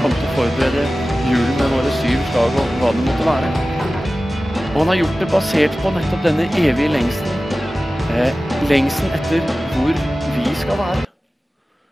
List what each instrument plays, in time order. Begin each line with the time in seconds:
Already playing: fingered electric bass C3, distorted electric guitar D3 A3 D4, overdriven electric guitar D3 A3 C4 F#4, clean electric guitar G4
0.10 fingered electric bass E1, distorted electric guitar E2 B2, overdriven electric guitar E3 G3 B3, string machine G4 E5 B5 D6, clean electric guitar D5, lead electric guitar E5, kick, open hi-hat, tambourine
0.14 distorted electric guitar E3, overdriven electric guitar E4
0.35 fingered electric bass E1, overdriven electric guitar G3 B3 E4, clean electric guitar G4, open hi-hat, tambourine
0.60 fingered electric bass E1, overdriven electric guitar E3 G3 B3 E4, clean electric guitar A4, kick, snare, open hi-hat, tambourine
0.67 lead electric guitar D5
0.85 distorted electric guitar B2 E3, clean electric guitar G4, lead electric guitar F#5, open hi-hat, tambourine
0.89 distorted electric guitar E2
1.08 fingered electric bass B1, overdriven electric guitar E3 G3 B3, lead electric guitar G5, kick, open hi-hat, tambourine
1.13 overdriven electric guitar E4
1.34 fingered electric bass E1, overdriven electric guitar G3 B3 E4, clean electric guitar G4, lead electric guitar F#5, open hi-hat
1.58 fingered electric bass E1, distorted electric guitar E2 B2, overdriven electric guitar E3 G3 B3 E4, clean electric guitar B4, lead electric guitar E5, kick, snare, open hi-hat, tambourine
1.63 distorted electric guitar E3
1.83 fingered electric bass D2, overdriven electric guitar G3 B3 E4, clean electric guitar F#4, snare, open hi-hat, tambourine
2.07 fingered electric bass E1, distorted electric guitar E2 B2, overdriven electric guitar E3 G3 B3, clean electric guitar D5, lead electric guitar F#5, string machine A5, kick, open hi-hat, tambourine
2.11 distorted electric guitar E3, overdriven electric guitar E4
2.32 fingered electric bass E1, overdriven electric guitar G3 B3 E4, clean electric guitar G4, open hi-hat, tambourine
2.57 fingered electric bass E1, overdriven electric guitar E3 G3 B3 E4, clean electric guitar A4, kick, snare, open hi-hat, tambourine
2.81 distorted electric guitar B2 E3, clean electric guitar G4, open hi-hat, tambourine
2.85 distorted electric guitar E2
3.06 fingered electric bass B1, overdriven electric guitar E3 G3 B3 E4, lead electric guitar G5, kick, snare, tambourine
3.19 snare
3.30 fingered electric bass E1, overdriven electric guitar G3 B3 E4, clean electric guitar G4, tambourine
3.43 high tom
3.55 fingered electric bass E1, distorted electric guitar E2 B2, overdriven electric guitar E3 G3 B3 E4, clean electric guitar B4, kick, mid tom, tambourine
3.60 distorted electric guitar E3
3.79 fingered electric bass F#1, overdriven electric guitar G3 B3 E4, clean electric guitar F#4, floor tom, tambourine
3.93 floor tom
4.05 fingered electric bass G1, distorted electric guitar G2 D3, overdriven electric guitar G3, clean electric guitar A4, lead electric guitar B4, kick, closed hi-hat
4.09 distorted electric guitar G3
4.29 fingered electric bass G1, overdriven electric guitar A3, closed hi-hat
4.54 fingered electric bass G1, overdriven electric guitar E4, clean electric guitar G4, lead electric guitar D5, snare, closed hi-hat
4.67 kick
4.78 fingered electric bass G1, overdriven electric guitar G4 B4, clean electric guitar B4, closed hi-hat
5.03 fingered electric bass G1, distorted electric guitar G2 D3, overdriven electric guitar A3 E4, clean electric guitar A4, lead electric guitar E5, kick, closed hi-hat
5.08 distorted electric guitar G3
5.28 fingered electric bass G1, overdriven electric guitar A3 E4, clean electric guitar B4, closed hi-hat
5.53 fingered electric bass G1, overdriven electric guitar E4 G4, clean electric guitar A4, snare, closed hi-hat
5.78 fingered electric bass G1, overdriven electric guitar E4 G4, clean electric guitar B4, kick, closed hi-hat
6.01 fingered electric bass G1, distorted electric guitar G2 D3, overdriven electric guitar G3, clean electric guitar A4, lead electric guitar F#5, kick, closed hi-hat
6.06 distorted electric guitar G3
6.27 fingered electric bass G1, overdriven electric guitar A3, lead electric guitar F#5, closed hi-hat
6.50 fingered electric bass G1, overdriven electric guitar E4, clean electric guitar G4, lead electric guitar E5, snare, closed hi-hat
6.64 kick
6.76 fingered electric bass G1, overdriven electric guitar G4 B4, clean electric guitar B4, closed hi-hat
6.90 snare
6.99 fingered electric bass G1, distorted electric guitar G2 D3, overdriven electric guitar A3 E4, clean electric guitar A4, lead electric guitar D5, kick, closed hi-hat
7.04 distorted electric guitar G3
7.25 fingered electric bass G1, overdriven electric guitar A3 E4, clean electric guitar B4, closed hi-hat
7.50 fingered electric bass G1, overdriven electric guitar E4 G4, clean electric guitar A4, snare, closed hi-hat
7.75 fingered electric bass F#1, overdriven electric guitar E4 G4, clean electric guitar B4, kick, closed hi-hat
7.99 fingered electric bass E1, distorted electric guitar E2 B2 E3, overdriven electric guitar E3, clean electric guitar A4, kick, closed hi-hat
8.24 fingered electric bass E1, overdriven electric guitar G3, closed hi-hat
8.49 fingered electric bass E1, overdriven electric guitar D4, clean electric guitar G4, snare, closed hi-hat
8.61 kick
8.73 fingered electric bass E1, overdriven electric guitar E4 B4, clean electric guitar B4, lead electric guitar G5, closed hi-hat
8.88 snare
8.97 fingered electric bass E1, distorted electric guitar E2 B2 E3, overdriven electric guitar G3 D4, clean electric guitar A4, lead electric guitar E5, kick, closed hi-hat
9.22 fingered electric bass E1, overdriven electric guitar G3 D4, clean electric guitar B4, closed hi-hat
9.47 fingered electric bass E1, overdriven electric guitar D4 E4, clean electric guitar A4, snare, closed hi-hat
9.72 fingered electric bass E1, overdriven electric guitar D4 E4, clean electric guitar B4, lead electric guitar F#5, kick, closed hi-hat
9.95 fingered electric bass D2, distorted electric guitar D3 A3, overdriven electric guitar D3, clean electric guitar A4, lead electric guitar E5, kick, closed hi-hat
9.99 distorted electric guitar D4
10.20 fingered electric bass D2, overdriven electric guitar A3, closed hi-hat
10.44 fingered electric bass D2, overdriven electric guitar C4, clean electric guitar G4, lead electric guitar D5, snare, closed hi-hat
10.57 kick
10.67 fingered electric bass D2, overdriven electric guitar G4 C5, clean electric guitar B4, closed hi-hat
10.93 fingered electric bass D2, distorted electric guitar D3 A3 D4, overdriven electric guitar A3 C4, clean electric guitar A4, lead electric guitar C5, kick, closed hi-hat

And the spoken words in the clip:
komme til å forberede julen med våre syv slag og hva det måtte være. Og han har gjort det basert på nettopp denne evige lengselen eh, lengselen etter hvor vi skal være.